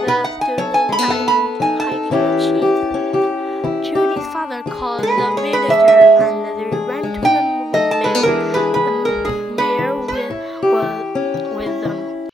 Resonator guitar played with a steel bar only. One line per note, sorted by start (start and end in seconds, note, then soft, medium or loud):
0.08 0.24 B4 loud
0.24 0.40 F#5 medium
0.41 0.57 G#5 medium
0.58 0.74 C#5 medium
0.74 0.91 G#5 medium
0.92 1.08 B5 loud
1.10 1.26 F#5 medium
1.28 1.43 B5 loud
1.62 1.77 G#5 medium
1.80 3.28 A5 medium
5.03 5.35 B4 medium
5.37 5.53 C#5 medium
5.53 5.69 B4 loud
5.70 5.86 E5 medium
5.88 6.14 E5 loud
7.25 7.90 G5 loud
7.74 8.03 D#5 medium
7.91 8.24 A5 medium
8.04 8.23 B4 medium
8.23 8.53 A#4 medium
8.54 8.73 B4 medium
8.74 9.05 B4 medium
9.05 9.27 A#4 medium
9.25 9.59 G#4 medium
9.58 10.08 B4 medium
10.08 12.11 C#5 medium